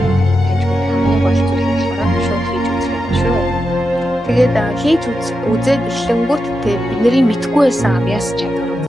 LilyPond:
<<
  \new Staff \with { instrumentName = "Violin section" } { \time 4/4 \key bes \minor \tempo 4 = 52 ges''4 aes''8 bes''8 c'''8 bes''8 a''8 c''8 | c''4 des''2 r4 | }
  \new Staff \with { instrumentName = "Violin section" } { \time 4/4 \key bes \minor r8 <des' bes'>4 <des' bes'>8 <f' bes'>8 <f' bes'>8 <f' c''>8 <f' c''>8 | <f' bes'>8 <f' bes'>8 f'4 ges'8 aes'8 bes'4 | }
  \new Staff \with { instrumentName = "Harp" } { \time 4/4 \key bes \minor ges,16 bes16 des'16 bes'16 des'16 des''16 bes'16 des'16 f,16 bes16 des'16 bes'16 f,16 f16 f'16 c''16 | bes,16 f16 f'16 bes'16 f'16 f''16 f'16 bes'16 bes16 f16 f'16 bes'16 f'16 f''16 f'16 bes'16 | }
  \new Staff \with { instrumentName = "Viola section" } { \time 4/4 \key bes \minor r8 <bes des'>4 <bes des'>8 <bes des'>8 <bes des'>8 <f c'>8 <f c'>8 | <f des'>8 <f des'>4 <f des'>4 <f des'>4 <f des'>8 | }
  \new Staff \with { instrumentName = "Cello section" } { \clef bass \time 4/4 \key bes \minor ges,4 ges,4 f,4 f,4 | bes,4 bes,4 bes,4 bes,4 | }
  \new Staff \with { instrumentName = "Double bass section" } { \clef bass \time 4/4 \key bes \minor ges,,4 ges,,4 f,,4 f,,4 | bes,,4 bes,,4 bes,,4 bes,,4 | }
>>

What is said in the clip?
уу гэдгийг таньж мэдэх хамгийн гол зүйл нь болохоор шууд хийж үзэх юм байна шүү. Тэгээд хийж үзээд эхлэнгүүт те бидний мэдхгүй байсан авьяас чадварууд